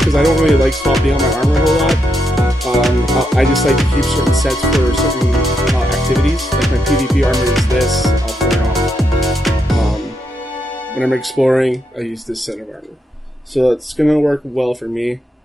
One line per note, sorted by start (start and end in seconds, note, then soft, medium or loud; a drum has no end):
0.00 0.11 G1 medium
0.00 0.25 D4 medium
0.00 0.25 B4 medium
0.00 0.25 G5 medium
0.00 0.25 B5 medium
0.00 2.36 C#6 medium
0.00 kick loud
0.00 snare loud
0.00 clap loud
0.00 closed hi-hat medium
0.00 shaker soft
0.14 0.46 F#1 loud
0.14 0.46 E4 medium
0.14 0.46 F#4 medium
0.14 0.46 A#4 medium
0.14 0.46 C#5 medium
0.14 0.46 F#5 medium
0.14 closed hi-hat soft
0.25 3.04 E4 medium
0.25 snare soft
0.25 open hi-hat loud
0.25 ride medium
0.25 shaker medium
0.37 closed hi-hat medium
0.37 ride soft
0.37 shaker soft
0.46 0.61 E4 loud
0.46 0.61 F#4 loud
0.46 0.61 A#4 medium
0.46 3.04 C#5 medium
0.46 0.61 C#5 medium
0.46 0.61 F#5 loud
0.46 kick loud
0.46 closed hi-hat medium
0.46 ride medium
0.46 shaker soft
0.57 4.79 F#5 medium
0.57 snare soft
0.61 closed hi-hat soft
0.72 open hi-hat loud
0.72 ride medium
0.72 shaker medium
0.85 1.17 F#1 loud
0.85 1.17 E4 loud
0.85 1.17 F#4 medium
0.85 1.17 A#4 medium
0.85 1.17 C#5 medium
0.85 1.17 F#5 loud
0.85 closed hi-hat soft
0.85 shaker soft
0.95 kick loud
0.95 snare loud
0.95 clap loud
0.95 closed hi-hat medium
0.95 shaker soft
1.08 closed hi-hat soft
1.19 1.29 F#1 loud
1.19 1.32 E4 loud
1.19 1.31 F#4 medium
1.19 1.32 A#4 medium
1.19 1.32 C#5 medium
1.19 1.32 F#5 loud
1.19 2.37 A#5 medium
1.19 open hi-hat loud
1.19 ride medium
1.19 shaker medium
1.32 closed hi-hat medium
1.32 shaker soft
1.43 kick loud
1.43 closed hi-hat medium
1.43 ride loud
1.43 shaker soft
1.56 1.77 F#1 loud
1.56 1.76 E4 loud
1.56 1.76 F#4 medium
1.56 1.76 A#4 medium
1.56 1.76 C#5 medium
1.56 1.76 F#5 loud
1.56 clap soft
1.56 closed hi-hat soft
1.56 ride soft
1.66 open hi-hat loud
1.66 ride medium
1.66 shaker medium
1.79 2.00 F#1 loud
1.79 1.90 E4 medium
1.79 1.90 F#4 medium
1.79 1.90 A#4 medium
1.79 1.90 C#5 medium
1.79 1.90 F#5 medium
1.79 closed hi-hat medium
1.79 ride soft
1.79 shaker soft
1.90 kick loud
1.90 snare loud
1.90 clap loud
1.90 closed hi-hat soft
1.90 shaker soft
2.03 2.35 F#1 loud
2.03 2.35 E4 medium
2.03 2.35 F#4 medium
2.03 2.35 A#4 medium
2.03 2.35 C#5 medium
2.03 2.35 F#5 medium
2.03 closed hi-hat soft
2.13 open hi-hat loud
2.13 ride medium
2.13 shaker medium
2.26 closed hi-hat soft
2.26 shaker soft
2.37 2.47 B1 medium
2.37 7.81 D4 medium
2.37 2.50 D4 loud
2.37 2.50 F#4 medium
2.37 2.50 A4 medium
2.37 2.50 B4 medium
2.37 2.50 F#5 loud
2.37 9.70 C#6 medium
2.37 kick loud
2.37 closed hi-hat medium
2.37 ride medium
2.37 shaker soft
2.50 snare medium
2.50 closed hi-hat soft
2.61 open hi-hat loud
2.61 ride medium
2.61 shaker medium
2.66 4.79 A4 medium
2.73 3.06 B1 loud
2.73 3.06 D4 loud
2.73 3.06 F#4 medium
2.73 3.06 A4 medium
2.73 3.06 B4 medium
2.73 3.06 F#5 loud
2.73 7.81 B5 medium
2.73 closed hi-hat soft
2.73 ride soft
2.73 shaker soft
2.85 kick loud
2.85 snare loud
2.85 clap loud
2.85 closed hi-hat medium
2.85 shaker soft
2.97 closed hi-hat soft
3.08 3.18 B1 loud
3.08 3.20 D4 loud
3.08 3.20 F#4 medium
3.08 3.20 A4 medium
3.08 3.20 B4 medium
3.08 3.20 F#5 loud
3.08 open hi-hat loud
3.08 ride medium
3.08 shaker medium
3.21 closed hi-hat medium
3.21 shaker soft
3.32 kick loud
3.32 closed hi-hat medium
3.32 ride medium
3.32 shaker soft
3.45 3.66 B1 medium
3.45 3.65 D4 loud
3.45 3.65 F#4 medium
3.45 3.65 A4 medium
3.45 3.65 B4 medium
3.45 3.65 F#5 loud
3.45 snare soft
3.45 closed hi-hat soft
3.55 open hi-hat loud
3.55 ride medium
3.55 shaker medium
3.68 3.89 B1 loud
3.68 3.79 D4 medium
3.68 3.79 F#4 medium
3.68 3.79 A4 medium
3.68 3.79 B4 medium
3.68 3.79 F#5 medium
3.68 closed hi-hat medium
3.68 ride soft
3.68 shaker soft
3.79 kick loud
3.79 snare loud
3.79 clap loud
3.79 closed hi-hat medium
3.79 shaker soft
3.92 4.24 E1 loud
3.92 4.24 D4 medium
3.92 4.24 E4 medium
3.92 4.24 G4 medium
3.92 4.24 B4 medium
3.92 4.24 E5 medium
3.92 closed hi-hat soft
4.03 snare soft
4.03 open hi-hat loud
4.03 ride medium
4.03 shaker medium
4.16 closed hi-hat soft
4.16 ride soft
4.16 shaker soft
4.26 4.39 D4 loud
4.26 4.39 E4 loud
4.26 4.39 G4 medium
4.26 6.68 G4 medium
4.26 4.39 B4 medium
4.26 4.39 E5 loud
4.26 6.68 E5 medium
4.26 kick loud
4.26 closed hi-hat medium
4.26 ride medium
4.26 shaker soft
4.39 snare medium
4.39 closed hi-hat soft
4.50 open hi-hat loud
4.50 ride medium
4.50 shaker medium
4.63 4.95 E1 loud
4.63 4.95 D4 loud
4.63 4.95 E4 medium
4.63 4.95 G4 medium
4.63 4.95 B4 medium
4.63 4.95 E5 loud
4.63 closed hi-hat medium
4.63 shaker soft
4.74 kick loud
4.74 snare loud
4.74 clap loud
4.74 closed hi-hat medium
4.74 shaker soft
4.87 closed hi-hat soft
4.97 5.07 E1 loud
4.97 5.09 D4 loud
4.97 5.09 E4 medium
4.97 5.09 G4 medium
4.97 5.09 B4 medium
4.97 5.10 E5 loud
4.97 open hi-hat loud
4.97 ride medium
4.97 shaker medium
5.10 closed hi-hat medium
5.10 shaker soft
5.21 kick loud
5.21 closed hi-hat medium
5.21 ride loud
5.21 shaker soft
5.34 5.55 E1 loud
5.34 5.54 D4 loud
5.34 5.54 E4 medium
5.34 5.54 G4 medium
5.34 5.54 B4 loud
5.34 5.54 E5 loud
5.34 clap soft
5.34 closed hi-hat soft
5.34 ride soft
5.44 open hi-hat loud
5.44 ride medium
5.44 shaker medium
5.57 5.78 E1 loud
5.57 5.68 D4 medium
5.57 5.68 E4 medium
5.57 5.68 G4 medium
5.57 5.68 B4 medium
5.57 5.68 E5 medium
5.57 closed hi-hat medium
5.57 ride soft
5.57 shaker soft
5.68 kick loud
5.68 snare loud
5.68 clap loud
5.68 closed hi-hat medium
5.68 ride loud
5.68 shaker soft
5.81 6.13 E1 loud
5.81 6.13 G4 medium
5.81 6.13 B4 medium
5.81 6.13 D5 medium
5.81 closed hi-hat soft
5.91 open hi-hat loud
5.91 ride medium
5.91 shaker medium
6.05 closed hi-hat medium
6.05 shaker soft
6.14 6.28 G4 loud
6.14 6.28 B4 medium
6.14 6.28 D5 loud
6.14 kick loud
6.14 closed hi-hat medium
6.14 ride medium
6.14 shaker soft
6.25 7.81 B4 medium
6.25 snare medium
6.25 closed hi-hat soft
6.39 open hi-hat loud
6.39 ride medium
6.39 shaker medium
6.51 6.84 G1 loud
6.51 6.84 G4 medium
6.51 6.84 B4 medium
6.51 6.84 D5 loud
6.51 closed hi-hat medium
6.51 ride soft
6.51 shaker soft
6.63 kick loud
6.63 snare loud
6.63 clap loud
6.63 closed hi-hat medium
6.63 ride medium
6.63 shaker soft
6.75 7.81 G5 medium
6.75 closed hi-hat soft
6.86 6.96 G1 loud
6.86 6.98 G4 loud
6.86 6.98 B4 medium
6.86 6.98 D5 loud
6.86 open hi-hat loud
6.86 ride medium
6.86 shaker medium
6.99 closed hi-hat medium
6.99 shaker soft
7.09 kick loud
7.09 closed hi-hat medium
7.09 ride medium
7.09 shaker soft
7.22 7.44 G1 loud
7.22 7.43 G4 loud
7.22 7.43 B4 medium
7.22 7.43 D5 loud
7.22 snare medium
7.22 closed hi-hat soft
7.33 snare loud
7.33 open hi-hat loud
7.33 ride medium
7.33 shaker medium
7.46 7.67 G1 loud
7.46 7.57 G4 medium
7.46 7.57 B4 medium
7.46 7.57 D5 medium
7.46 snare loud
7.46 closed hi-hat medium
7.46 ride medium
7.46 shaker soft
7.57 kick loud
7.57 snare loud
7.57 clap loud
7.57 closed hi-hat medium
7.57 shaker soft
7.69 8.02 F#1 medium
7.69 8.02 E4 medium
7.69 8.02 F#4 medium
7.69 8.02 A#4 medium
7.69 8.02 C#5 medium
7.69 8.02 F#5 medium
7.69 snare loud
7.69 closed hi-hat soft
7.69 ride medium
7.81 9.70 E4 medium
7.81 open hi-hat loud
7.81 ride medium
7.81 shaker medium
7.93 closed hi-hat medium
7.93 ride medium
7.93 shaker soft
8.04 8.14 F#1 loud
8.04 8.17 E4 loud
8.04 8.17 F#4 medium
8.04 8.17 A#4 medium
8.04 8.17 C#5 medium
8.04 8.17 F#5 loud
8.04 kick loud
8.04 closed hi-hat medium
8.04 ride medium
8.04 shaker soft
8.13 9.70 C#5 medium
8.13 snare medium
8.13 closed hi-hat soft
8.20 9.70 A#5 medium
8.28 open hi-hat loud
8.28 ride medium
8.28 shaker medium
8.41 8.73 F#1 loud
8.41 8.73 E4 loud
8.41 8.73 F#4 medium
8.41 8.73 A#4 medium
8.41 8.73 C#5 medium
8.41 8.73 F#5 loud
8.41 closed hi-hat medium
8.41 shaker soft
8.52 kick loud
8.52 snare loud
8.52 clap loud
8.52 closed hi-hat medium
8.52 shaker soft
8.65 closed hi-hat soft
8.74 8.85 F#1 loud
8.74 8.87 E4 loud
8.74 8.87 F#4 medium
8.74 8.87 A#4 medium
8.74 8.87 C#5 medium
8.74 8.87 F#5 loud
8.74 9.70 F#5 medium
8.74 open hi-hat loud
8.74 ride medium
8.74 shaker medium
8.88 closed hi-hat medium
8.88 shaker soft
8.99 kick loud
8.99 closed hi-hat medium
8.99 ride medium
8.99 shaker soft
9.11 9.44 F#1 medium
9.11 9.32 E4 loud
9.11 9.32 F#4 medium
9.11 9.32 A#4 medium
9.11 9.32 C#5 medium
9.11 9.32 F#5 loud
9.11 closed hi-hat soft
9.11 ride soft
9.23 open hi-hat loud
9.23 ride medium
9.23 shaker medium
9.35 closed hi-hat medium
9.35 ride soft
9.35 shaker soft
9.46 9.68 F#1 loud
9.46 9.58 E4 loud
9.46 9.58 F#4 medium
9.46 9.58 A#4 medium
9.46 9.58 C#5 medium
9.46 9.58 A#5 loud
9.46 kick loud
9.46 snare loud
9.46 clap loud
9.46 closed hi-hat medium
9.46 shaker soft
9.59 closed hi-hat soft
9.70 9.92 B1 loud
9.70 9.88 D4 medium
9.70 11.55 D4 medium
9.70 9.88 F#4 medium
9.70 9.88 A4 medium
9.70 9.88 B4 medium
9.70 9.88 F#5 loud
9.70 kick loud
9.70 crash medium
9.77 11.55 B4 medium
10.08 11.78 F#5 medium
10.15 11.78 A5 medium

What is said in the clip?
because I don't really like swapping out my armor a whole lot. Um, I, just like to keep certain sets for certain uh, activities. Like my PvP armor is this, I'll put it on. Um, when I'm exploring, I use this set of armor. So it's going to work well for me.